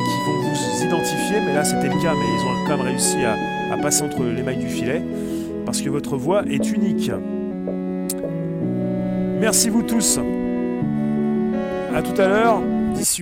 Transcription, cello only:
0.00 4.12 F#3 medium
4.17 6.17 G#3 medium
6.43 7.11 A3 medium
7.15 7.52 G#3 medium
7.51 8.24 F#3 medium
8.25 8.64 E3 medium
8.63 9.73 F#3 medium
9.74 10.82 B3 medium
10.81 11.55 A3 medium
11.53 11.91 C#4 medium
11.89 12.63 B3 medium
12.62 12.96 A3 medium
12.97 13.04 G#3 medium

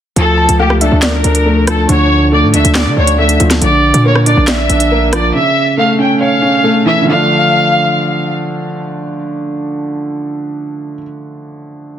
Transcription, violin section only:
0.17 0.57 A4 loud
0.60 0.77 G4 loud
0.81 0.98 A4 medium
1.02 1.63 A#4 medium
1.67 1.85 A4 medium
1.89 2.29 C#5 loud
2.33 2.50 D5 medium
2.54 2.71 E5 medium
2.75 2.93 D5 medium
2.96 3.14 C#5 medium
3.19 3.36 E5 medium
3.62 4.02 D5 medium
4.05 4.22 C#5 medium
4.26 4.43 D5 medium
4.48 5.09 E5 medium
5.13 5.30 D5 medium
5.34 5.75 E5 loud
5.78 5.95 F5 medium
5.99 6.17 G5 medium
6.20 6.81 F5 medium
6.85 7.03 E5 loud
7.07 8.32 F5 loud

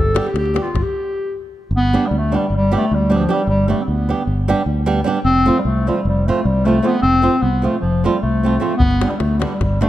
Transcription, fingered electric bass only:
0.00 0.19 G1 medium
0.34 0.58 D2 medium
0.75 0.81 G1 medium
1.71 1.95 G1 medium
2.11 2.35 D2 medium
2.50 2.75 G1 medium
2.91 3.26 D2 medium
3.47 3.72 G1 medium
3.88 4.12 D2 medium
4.27 4.52 G1 medium
4.66 5.01 D2 medium
5.25 5.49 F1 medium
5.65 5.89 C2 medium
6.05 6.29 F1 medium
6.45 6.80 C2 medium
7.03 7.27 F1 loud
7.42 7.67 C2 medium
7.83 8.07 F1 medium
8.23 8.57 C2 medium
8.80 9.04 G1 loud
9.20 9.44 D2 medium
9.61 9.84 G1 medium

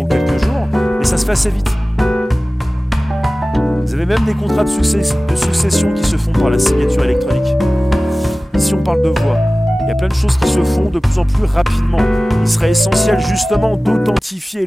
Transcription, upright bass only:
0.00 0.39 E2 medium
0.42 0.88 D2 medium
0.91 muted upright bass stroke soft
1.04 1.63 G1 loud
1.67 2.13 A1 medium
2.16 muted upright bass stroke soft
2.30 2.89 B1 medium
2.92 3.51 D2 medium
3.54 4.14 B1 loud
4.17 4.64 D2 medium
4.66 muted upright bass stroke soft
4.79 5.39 D2 medium
5.42 5.89 E2 medium
5.91 muted upright bass stroke soft
6.04 6.63 A1 loud
6.67 7.13 B1 medium
7.16 muted upright bass stroke soft
7.30 7.89 C2 medium
7.92 8.38 D#2 medium
8.41 muted upright bass stroke soft
8.54 9.14 D2 loud
9.16 9.76 A1 medium
9.79 10.39 C2 medium
10.42 10.89 D2 medium
10.91 muted upright bass stroke soft
11.04 11.63 G1 loud
11.68 12.14 F#1 medium
12.16 muted upright bass stroke soft
12.30 12.89 A1 medium
12.92 13.39 A#1 medium
13.41 muted upright bass stroke soft
13.54 14.14 B1 loud

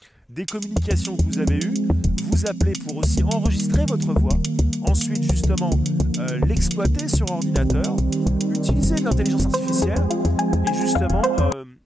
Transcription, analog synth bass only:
0.76 0.87 F2 medium
0.90 1.01 F2 medium
1.19 1.30 F2 medium
1.47 1.58 F2 medium
1.90 2.00 F2 medium
2.04 2.15 F1 medium
2.32 2.43 F2 medium
2.61 2.71 F2 medium
3.03 3.14 D#2 medium
3.17 3.28 D#2 medium
3.45 3.56 D#2 medium
3.74 3.84 D#2 medium
4.16 4.27 D#2 medium
4.30 4.41 D#1 medium
4.59 4.69 D#2 medium
4.87 4.98 D#2 medium
5.29 5.40 D2 medium
5.43 5.54 D2 medium
5.71 5.82 D2 medium
6.00 6.11 D2 medium
6.42 6.53 D2 medium
6.56 6.67 D1 medium
6.84 6.96 D2 medium
7.13 7.24 D2 medium
7.55 7.66 C2 medium
7.70 7.81 C2 medium
7.98 8.09 C2 medium
8.26 8.37 C2 medium
8.69 8.80 C2 medium
8.83 8.94 G1 medium
9.11 9.22 C2 medium
9.39 9.50 G1 medium
9.82 9.93 F2 medium
9.96 10.07 F2 medium
10.25 10.35 F2 medium
10.53 10.64 F2 medium
10.95 11.06 F2 medium
11.10 11.20 F1 medium
11.38 11.49 F2 medium

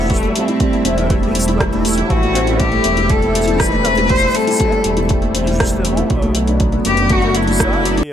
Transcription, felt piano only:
0.00 0.10 G3 medium
0.00 0.23 A3 loud
0.00 0.85 C4 medium
0.00 0.49 E4 medium
0.10 0.22 G3 medium
0.23 0.35 A3 loud
0.36 0.48 G3 medium
0.49 0.55 E4 medium
0.61 0.68 G3 medium
0.74 0.85 A3 loud
0.85 0.97 C4 loud
0.98 1.10 E4 medium
1.11 1.22 G3 medium
1.23 1.30 A3 medium
1.36 1.47 C4 medium
1.48 1.60 E4 medium
1.61 1.72 G3 medium
1.73 1.85 A3 loud
1.85 1.97 G3 medium
1.98 2.05 E4 medium
2.10 2.17 G3 medium
2.22 2.34 A3 loud
2.34 2.47 C4 loud
2.47 2.59 E4 medium
2.59 2.72 G3 medium
2.72 2.80 A3 loud
2.85 2.97 C4 medium
2.97 3.09 E4 medium
3.09 3.22 G3 medium
3.22 3.34 A3 loud
3.35 3.47 G3 medium
3.47 3.55 E4 medium
3.60 3.67 G3 medium
3.72 3.84 A3 loud
3.85 3.97 C4 loud
3.97 4.09 E4 medium
4.10 4.22 G3 medium
4.22 4.30 A3 loud
4.34 4.47 C4 medium
4.47 4.60 E4 medium
4.59 4.72 G3 medium
4.71 4.84 A3 loud
4.84 4.97 G3 medium
4.97 5.05 E4 medium
5.10 5.17 G3 medium
5.22 5.34 A3 loud
5.35 5.47 C4 medium
5.47 5.59 E4 medium
5.59 5.72 G3 medium
5.72 5.79 A3 loud
5.85 5.97 C4 medium
5.98 6.10 E4 medium
6.10 6.22 F#3 medium
6.22 6.34 A3 loud
6.36 6.47 F#3 medium
6.48 6.55 D4 medium
6.60 6.67 F#3 medium
6.72 6.84 A3 loud
6.85 6.97 B3 loud
6.98 7.10 D4 medium
7.11 7.22 F#3 medium
7.23 7.30 A3 loud
7.35 7.47 B3 medium
7.47 7.59 D4 medium
7.59 7.72 F#3 medium
7.72 7.84 A3 loud
7.84 7.97 F#3 medium
7.97 8.03 D4 medium

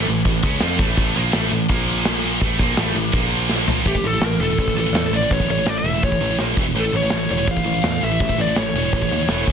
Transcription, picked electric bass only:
0.08 0.25 A1 medium
0.25 0.42 A1 medium
0.43 0.60 C#2 loud
0.62 0.79 F2 medium
0.79 0.96 A1 medium
0.97 1.14 A1 loud
1.16 1.33 A#1 loud
1.34 1.51 A1 medium
1.51 1.68 A1 medium
1.69 2.38 A#1 medium
2.41 2.58 A1 medium
2.59 2.76 A#1 loud
2.77 2.94 A1 medium
2.95 3.12 A1 medium
3.13 3.82 A#1 medium
3.86 3.99 A1 medium
4.04 4.18 A1 medium
4.20 4.35 A1 medium
4.38 4.53 E1 medium
4.59 4.72 A1 medium
4.75 4.89 A1 medium
4.93 5.07 E2 medium
5.12 5.26 A1 medium
5.31 5.44 A1 medium
5.48 5.62 A1 medium
5.66 5.80 A1 medium
5.84 5.98 E1 medium
6.03 6.17 A1 medium
6.21 6.35 A1 medium
6.39 6.53 A#1 medium
6.57 6.71 E1 medium
6.75 6.89 A1 medium
6.93 7.07 A1 medium
7.12 7.26 A1 medium
7.31 7.44 E1 medium
7.48 7.61 A1 medium
7.66 7.80 A1 medium
7.84 7.97 E2 medium
8.03 8.16 A1 medium
8.20 8.34 A1 medium
8.38 8.52 A1 medium
8.56 8.70 A1 medium
8.74 8.88 E1 medium
8.93 9.07 A1 medium
9.11 9.25 D#2 medium
9.30 9.43 E1 medium
9.47 9.52 C#2 medium

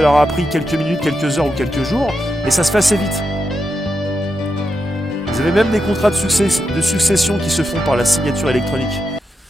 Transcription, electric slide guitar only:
0.00 0.67 E5 medium
0.68 1.01 D5 medium
1.02 1.56 D5 medium
1.56 1.72 C5 medium
1.73 2.08 D5 medium
2.09 2.82 D5 loud
2.80 3.47 E5 medium
3.51 4.71 D5 medium
4.71 5.27 C5 medium
5.28 5.64 D5 loud
5.63 6.33 B4 medium
6.33 6.69 A4 medium
6.69 7.36 B4 loud
7.40 7.75 D5 medium
7.76 8.46 D5 loud
8.47 9.19 E5 loud

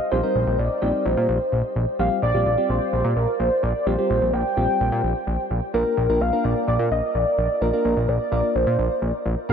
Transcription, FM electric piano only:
0.11 0.18 G3 medium
0.11 0.18 C4 medium
0.11 0.18 D#4 medium
0.11 0.18 G4 medium
0.23 0.57 G3 medium
0.23 0.57 C4 medium
0.23 0.57 D#4 medium
0.23 0.57 A#4 medium
0.82 1.37 G3 medium
0.82 1.37 C4 medium
0.82 1.36 D#4 medium
0.82 1.36 G4 medium
1.99 2.20 G3 medium
1.99 2.20 C4 medium
1.99 2.20 F4 medium
1.99 2.20 G4 medium
2.34 2.48 G3 medium
2.34 2.48 C4 medium
2.34 2.48 F4 medium
2.34 2.48 G4 medium
2.58 3.12 G3 medium
2.58 3.12 C4 medium
2.58 3.12 F4 medium
2.58 3.12 G4 medium
3.87 3.93 G3 medium
3.87 3.93 C4 medium
3.87 3.93 F4 medium
3.87 3.93 G4 medium
3.98 4.33 G3 medium
3.98 4.32 C4 medium
3.98 4.33 F4 medium
3.98 4.33 G4 medium
4.57 5.12 G3 medium
4.57 5.12 C4 medium
4.57 5.12 F4 medium
4.57 5.12 G4 medium
5.74 5.94 A#3 medium
5.74 5.95 D4 medium
5.74 5.95 F4 medium
5.74 5.95 A#4 medium
6.09 6.23 A#3 medium
6.09 6.23 D4 medium
6.09 6.23 F4 medium
6.09 6.23 A#4 medium
6.33 6.87 A#3 medium
6.33 6.87 D4 medium
6.33 6.87 F4 medium
6.33 6.87 A#4 medium
7.62 7.68 A#3 medium
7.62 7.68 D4 medium
7.62 7.68 F4 medium
7.62 7.68 A#4 medium
7.73 8.08 A#3 medium
7.73 8.07 D4 medium
7.73 8.08 F4 medium
7.73 8.07 A#4 medium
8.32 8.87 A#3 medium
8.32 8.87 D4 medium
8.32 8.87 F4 medium
8.32 8.87 A#4 medium
9.49 9.53 A#3 medium
9.49 9.53 D4 medium
9.49 9.53 G4 medium
9.49 9.53 A#4 medium

